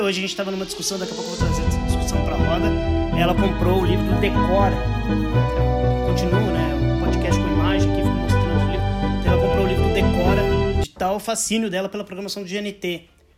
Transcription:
Already playing: riser
0.91 french horn section A3
1.40 sub bass E1, double bass section E1, analog synth bass E2, cello section E2, analog synth pad B2 G3 E4, synth pluck E3, french horn section B3, viola section B4, violin section E5 G5, impact
1.65 double bass section E1, analog synth bass E2, cello section E2, synth pluck E4, viola section B4
1.89 double bass section E1, analog synth bass E2, cello section E2, synth pluck E4, viola section G4
2.14 double bass section E1, analog synth bass E2, cello section E2, synth pluck G3, grand piano D4 D5, viola section B4
2.38 double bass section E1, analog synth bass E2, cello section E2, synth pluck E3, french horn section E4, viola section B4
2.63 double bass section E1, analog synth bass E2, cello section E2, synth pluck E4, viola section B4
2.87 analog synth bass E2
3.12 double bass section E1, cello section E2, analog synth bass E3, synth pluck B3, viola section B4, grand piano B4
3.36 double bass section G#1, sub bass G#1, analog synth bass G#2, cello section G#2, analog synth pad G#3 D#4, synth pluck G#3, french horn section D#4, viola section B4, violin section D#5 G#5
3.62 double bass section G#1, cello section G#2, analog synth bass G#2, synth pluck G#4, viola section B4
3.86 double bass section G#1, analog synth bass G#2, cello section G#2, synth pluck G#4, viola section G#4
4.11 double bass section G#1, cello section G#2, analog synth bass G#2, synth pluck B3, viola section B4, grand piano F5
4.35 double bass section G#1, analog synth bass G#2, cello section G#2, synth pluck G#3, french horn section B3, viola section B4
4.60 double bass section G#1, cello section G#2, analog synth bass G#2, synth pluck G#4, viola section B4
4.85 analog synth bass G#2, french horn section A#3
5.09 double bass section G#1, cello section G#2, analog synth bass G#3, synth pluck D#4, viola section B4
5.33 sub bass B1, double bass section B1, analog synth bass B2, cello section B2, analog synth pad F#3 D4, synth pluck B3, french horn section B3, viola section B4, violin section D5 F#5
5.57 double bass section B1, cello section B2, analog synth bass B2, grand piano F#4 F#5, viola section B4, synth pluck B4
5.83 double bass section B1, cello section B2, analog synth bass B2, viola section F#4, synth pluck B4
6.07 double bass section B1, analog synth bass B2, cello section B2, synth pluck D4, viola section B4
6.32 double bass section B1, analog synth bass B2, cello section B2, synth pluck B3, french horn section E4, viola section B4
6.56 double bass section B1, analog synth bass B2, cello section B2, viola section B4
6.81 analog synth bass B2
7.06 double bass section B1, cello section B2, analog synth bass B3, synth pluck F#4, viola section B4
7.30 sub bass G1, double bass section G1, analog synth bass G2, cello section G2, analog synth pad B2 G3, synth pluck G3, french horn section D4, viola section B4, violin section G5
7.55 double bass section G1, cello section G2, analog synth bass G2, synth pluck G4, viola section B4
7.79 double bass section G1, analog synth bass G2, cello section G2, synth pluck G4, viola section G4
8.04 double bass section G1, analog synth bass G2, cello section G2, synth pluck B3, viola section B4
8.28 double bass section G1, analog synth bass G2, cello section G2, synth pluck G3, french horn section B3, viola section B4
8.53 double bass section G1, analog synth bass G2, cello section G2, synth pluck G4, grand piano A4 A5, viola section B4
8.78 analog synth bass G2
9.02 double bass section G1, cello section G2, analog synth bass G3, synth pluck D4, viola section B4
9.27 sub bass E1, double bass section E1, analog synth bass E2, cello section E2, synth pluck E3, analog synth pad E4, viola section B4, french horn section B4, violin section E5
9.51 double bass section E1, analog synth bass E2, cello section E2, grand piano B3 B4, synth pluck E4, viola section B4
9.76 double bass section E1, analog synth bass E2, cello section E2, synth pluck E4, viola section G4, french horn section A4
10.01 double bass section E1, cello section E2, analog synth bass E2, synth pluck G3, viola section B4
10.25 double bass section E1, analog synth bass E2, cello section E2, synth pluck E3, french horn section G4, viola section B4
10.50 double bass section E1, analog synth bass E2, cello section E2, synth pluck E4, viola section B4
10.75 analog synth bass E2, french horn section G4

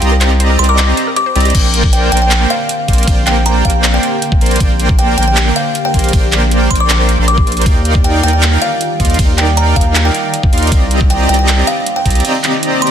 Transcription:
Already playing: kalimba G5
0.02 sub bass C2, supersaw synth C4 G4 D5 D#5 A#5, synth arpeggio sound G4, closed hi-hat
0.12 synth arpeggio sound A#4
0.21 synth arpeggio sound C5, clap, closed hi-hat
0.31 synth arpeggio sound D5
0.40 synth arpeggio sound C5, closed hi-hat
0.50 synth arpeggio sound A#4
0.59 sub bass C2, supersaw synth C4 G4 D5 D#5 A#5, synth arpeggio sound G4, kalimba C6, closed hi-hat
0.64 closed hi-hat
0.69 synth arpeggio sound A#4, kalimba D6
0.78 synth arpeggio sound C5, clap, closed hi-hat
0.88 synth arpeggio sound D5
0.97 synth arpeggio sound C5, closed hi-hat
1.07 synth arpeggio sound A#4
1.16 synth arpeggio sound G4, kalimba D6, closed hi-hat
1.26 synth arpeggio sound C5
1.35 sub bass C2, supersaw synth C4 G4 D5 D#5 A#5, synth arpeggio sound G4, closed hi-hat
1.40 closed hi-hat
1.45 synth arpeggio sound G4, closed hi-hat
1.50 closed hi-hat
1.55 sub bass A#1, ambient pad D3 A#3 C4 G4, supersaw synth A#3 A#4 C5 D5 G5, kick, closed hi-hat, crash, ride
1.74 closed hi-hat
1.84 kick
1.93 kalimba G5, closed hi-hat
2.12 sub bass A#1, supersaw synth A#3 A#4 C5 D5 G5, kalimba G5, closed hi-hat
2.17 closed hi-hat
2.22 kalimba G5
2.31 clap, closed hi-hat
2.50 kalimba F5, closed hi-hat
2.69 closed hi-hat
2.88 sub bass A#1, supersaw synth A#3 A#4 C5 D5 C6, kick, closed hi-hat
2.93 closed hi-hat
2.98 closed hi-hat
3.03 closed hi-hat
3.08 sub bass A#1, supersaw synth A#3 A#4 C5 D5 G5, kick, closed hi-hat, ride
3.27 kalimba G5, clap, closed hi-hat
3.46 kalimba A#5, closed hi-hat
3.65 sub bass A#1, supersaw synth A#3 A#4 D5 G5, kalimba F5, kick, closed hi-hat
3.70 closed hi-hat
3.84 clap, closed hi-hat
3.94 kalimba G5
4.03 closed hi-hat
4.22 closed hi-hat
4.32 kick
4.41 sub bass A#1, supersaw synth A#3 A#4 C5 D5 C6, closed hi-hat
4.46 closed hi-hat
4.51 closed hi-hat
4.56 closed hi-hat
4.60 sub bass A#1, supersaw synth A#4 D5 G5, ambient pad D5, kick, closed hi-hat, ride
4.80 closed hi-hat
4.89 kick
4.99 kalimba G5, closed hi-hat
5.18 sub bass A#1, supersaw synth A#3 A#4 C5 D5 G5, kalimba G5, closed hi-hat
5.23 closed hi-hat
5.28 kalimba G5
5.37 clap, closed hi-hat
5.56 kalimba F5, closed hi-hat
5.75 closed hi-hat
5.85 kalimba G5
5.94 sub bass A#1, supersaw synth A#3 A#4 C5 D5 C6, kick, closed hi-hat
5.99 closed hi-hat
6.04 closed hi-hat
6.09 closed hi-hat
6.13 sub bass A#1, supersaw synth A#3 A#4 C5 D5 G5, kick, closed hi-hat, ride
6.32 clap, closed hi-hat
6.51 closed hi-hat
6.71 sub bass A#1, supersaw synth A#3 C5 D5, kalimba C6, kick, closed hi-hat
6.75 closed hi-hat
6.80 kalimba D6
6.90 clap, closed hi-hat
7.09 closed hi-hat
7.19 sub bass A#1, supersaw synth A#3 A#4 C5 D5 C6
7.28 kalimba D6, closed hi-hat
7.38 kick
7.47 closed hi-hat
7.52 closed hi-hat
7.57 closed hi-hat
7.61 closed hi-hat
7.66 sub bass D#2, ambient pad D#3 G3 F4, supersaw synth D#4 A#4 D5 F5 G5, kick, closed hi-hat, ride
7.85 closed hi-hat
7.95 kick
8.04 kalimba G5, closed hi-hat
8.23 sub bass D#2, supersaw synth D#4 A#4 D5 F5 G5, kalimba G5, closed hi-hat
8.28 closed hi-hat
8.33 kalimba G5
8.43 clap, closed hi-hat
8.62 kalimba F5, closed hi-hat
8.81 closed hi-hat
9.00 sub bass D#2, supersaw synth D#4 A#4 D5 F5 C6, kick, closed hi-hat
9.05 closed hi-hat
9.10 closed hi-hat
9.14 closed hi-hat
9.19 sub bass D#2, supersaw synth D#4 A#4 D5 F5 G5, kick, closed hi-hat, ride
9.38 kalimba G5, clap, closed hi-hat
9.57 kalimba A#5, closed hi-hat
9.76 sub bass D#2, supersaw synth D#4 A#4 D5 G5, kalimba F5, kick, closed hi-hat
9.81 closed hi-hat
9.95 clap, closed hi-hat
10.05 kalimba G5
10.15 closed hi-hat
10.34 closed hi-hat
10.43 kick
10.53 sub bass D#2, supersaw synth D#4 A#4 D5 F5 C6, closed hi-hat
10.58 closed hi-hat
10.63 closed hi-hat
10.67 closed hi-hat
10.72 sub bass C2, ambient pad D#3 A#3 C4 D#4, supersaw synth C4 G4 D5 D#5 A#5, kick, closed hi-hat, ride
10.91 closed hi-hat
11.01 kick
11.10 kalimba G5, closed hi-hat
11.29 sub bass C2, supersaw synth C4 G4 D5 D#5 A#5, kalimba G5, closed hi-hat
11.34 closed hi-hat
11.39 kalimba G5
11.48 clap, closed hi-hat
11.67 kalimba F5, closed hi-hat
11.86 closed hi-hat
11.96 kalimba G5
12.06 sub bass C2, supersaw synth C4 G4 D5 D#5 A#5, kick, closed hi-hat
12.10 closed hi-hat
12.15 closed hi-hat
12.20 closed hi-hat
12.25 supersaw synth C4 G4 D5 D#5 A#5, closed hi-hat, ride
12.44 clap, closed hi-hat
12.63 closed hi-hat
12.82 supersaw synth C4 G4 D5 D#5 A#5, kalimba C6, closed hi-hat
12.87 closed hi-hat

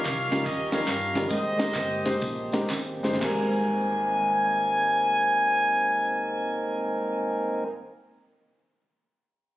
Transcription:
Already playing: grand piano D#3, tonewheel organ D#3 G3 C#4 F4, horn section F4 G4 A#4 C#5 F5
0.05 fingered electric bass C2, kick, clap, ride, tambourine
0.31 fingered electric bass C#2, grand piano G3 C#4 D#4 F4 A#4, kick, snare, ride, tambourine
0.44 fingered electric bass D#2, horn section G4 A#4 D#5, kick, ride, tambourine
0.71 grand piano G3 C#4 D#4 F4 A#4, horn section A#4 C#5 F5, snare, ride, tambourine
0.87 fingered electric bass G2, clap, ride, tambourine
1.15 fingered electric bass G1, grand piano G3 C#4 D#4 F4 A#4, kick, snare, ride, tambourine
1.29 fingered electric bass G#1, grand piano G#2, tonewheel organ G#3 A#3 C4 G4, horn section G4 C5 D#5, kick, ride, tambourine
1.58 grand piano G#3 C4 D#4 G4 A#4, snare, ride, tambourine
1.74 fingered electric bass G1, kick, clap, ride, tambourine
2.05 grand piano G#3 C4 D#4 G4 C5, kick, snare, ride, tambourine
2.21 fingered electric bass A#1, kick, ride, tambourine
2.52 grand piano G#3 C4 D#4 G4 A#4, snare, ride, tambourine
2.69 fingered electric bass G#1, snare, clap, tambourine
3.03 fingered electric bass G1, grand piano G#3 C4 D#4 G4 C5, snare, tambourine
3.14 snare
3.19 grand piano G#1 G3 G#3 C4, tonewheel organ A#3 C4 D#4 A#4, kick, clap
3.23 fingered electric bass G#1, grand piano A#4, horn section G#5, crash

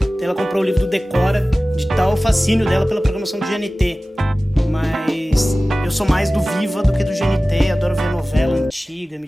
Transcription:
Already playing: fm electric piano G3 D4 B4 F#5, soft synth lead G4
0.01 kick, cross-stick, closed hi-hat
0.22 closed hi-hat
0.38 clean electric guitar D4 F#4 B4 D5, soft synth lead B4, closed hi-hat
0.60 closed hi-hat
0.77 kick, closed hi-hat
0.98 closed hi-hat
1.14 fingered electric bass B1, clean electric guitar D4 F#4 B4 D5, soft synth lead A4, closed hi-hat
1.35 closed hi-hat
1.53 fingered electric bass D2, soft synth lead B4, kick, cross-stick, closed hi-hat
1.74 closed hi-hat
1.90 fingered electric bass F#1, clean electric guitar D4 F#4 B4 D5, soft synth lead A4, open hi-hat
2.11 muted clean electric guitar stroke, closed hi-hat
2.26 fingered electric bass F1, fm electric piano A3 E4, kick, closed hi-hat
2.30 fm electric piano F4 C5
2.50 closed hi-hat
2.66 fingered electric bass F1, clean electric guitar C4 E4 A4 C5, closed hi-hat
2.87 closed hi-hat
3.05 kick, cross-stick, closed hi-hat
3.26 closed hi-hat
3.41 clean electric guitar C4 E4 A4 C5, closed hi-hat
3.63 closed hi-hat
3.80 kick, closed hi-hat
4.02 closed hi-hat
4.18 fingered electric bass G1, clean electric guitar C4 E4 A4 C5, closed hi-hat
4.39 closed hi-hat
4.56 fingered electric bass A1, fm electric piano A3 E4 F4 C5, kick, snare
4.83 snare
4.94 clean electric guitar C4 E4 A4 C5
5.08 snare
5.31 fingered electric bass G1, fm electric piano A3 D4 F#4, kick, crash
5.35 fm electric piano G4 B4
5.53 closed hi-hat
5.71 clean electric guitar A3 D4 F#4 B4, closed hi-hat
5.91 closed hi-hat
6.08 fingered electric bass D2, soft synth lead E5, kick, snare, closed hi-hat
6.30 closed hi-hat
6.47 clean electric guitar A3 D4 F#4 B4, soft synth lead D5, closed hi-hat
6.67 closed hi-hat
6.84 fingered electric bass B1, kick, closed hi-hat
7.05 closed hi-hat
7.21 fingered electric bass A1, clean electric guitar A3 D4 F#4 B4, closed hi-hat
7.43 fingered electric bass G1, closed hi-hat
7.60 fingered electric bass G1, kick, snare, closed hi-hat
7.81 closed hi-hat
7.98 clean electric guitar A3 D4 F#4 B4, closed hi-hat
8.19 muted clean electric guitar stroke, closed hi-hat
8.34 fingered electric bass C2, fm electric piano A3 C4 E4, kick, closed hi-hat
8.38 fm electric piano G4 B4, soft synth lead C5
8.47 fm electric piano C5
8.57 closed hi-hat

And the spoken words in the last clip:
Então ela comprou o livro do Decora, de tal fascínio dela pela programação do GNT. Mas eu sou mais do Viva do que do GNT, adoro ver novela antiga, me